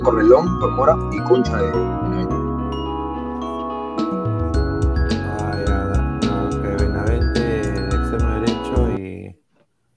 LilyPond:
<<
  \new Staff \with { instrumentName = "Glockenspiel" } { \time 4/4 \key fis \mixolydian \tempo 4 = 107 dis'''8. cis'''16 dis'''4 fis'''8. e'''16 b''4 | cis'''8. b''4~ b''16 cis'''4 e'''4 | fis'''8. gis'''16 gis'''8. fis'''16 e'''4 e'''4 | fis'''8. gis'''16 gis'''8. fis'''16 e'''4 b''4 | }
  \new Staff \with { instrumentName = "Synth keys" } { \time 4/4 \key fis \mixolydian <ais cis' dis' fis'>4 r2 <ais cis' dis' fis'>4 | <b dis' e' gis'>4. r4. <b dis' e' b'>4 | <b cis' e' gis'>4. r4. <b cis' e' gis'>4 | <b cis' e' gis'>4. r4. <b cis' e' gis'>8 <ais cis' dis' fis'>8 | }
  \new Staff \with { instrumentName = "Clean electric guitar" } { \time 4/4 \key fis \mixolydian b,8 fis8 dis'8 fis8 ais8 dis'8 ais8 fis8 | cis8 b8 gis'8 b8 e'8 gis'8 e'8 b8 | fis,8 e8 cis'8 e8 b8 cis'8 b8 e8 | fis,8 e8 cis'8 e8 b8 cis'8 b8 b,8 | }
  \new Staff \with { instrumentName = "Fingered electric bass" } { \clef bass \time 4/4 \key fis \mixolydian b,,8. b,,16 ais,,8 b,,8 b,8 dis,8 b,,8 ais,,8 | cis,2.~ cis,8 r8 | fis,,8. e,,16 fis,,8 fis,,8 fis,8 cis,8 b,,8 cis,8 | fis,,4 cis,8 b,,2 b,,8 | }
  \new DrumStaff \with { instrumentName = "Drums" } \drummode { \time 4/4 r4 r4 r4 r4 | r4 r4 r4 sn16 tommh16 toml16 tomfh16 | <hh bd>8 <hh bd>16 bd16 <hh sn>8 hh8 <hh bd>8 <hh bd>8 <hh sn>8 hh8 | <hh bd>8 <hh bd>16 bd16 <hh sn>8 hh8 <hh bd>8 <hh bd>8 <hh sn>8 <hh bd>8 | }
>>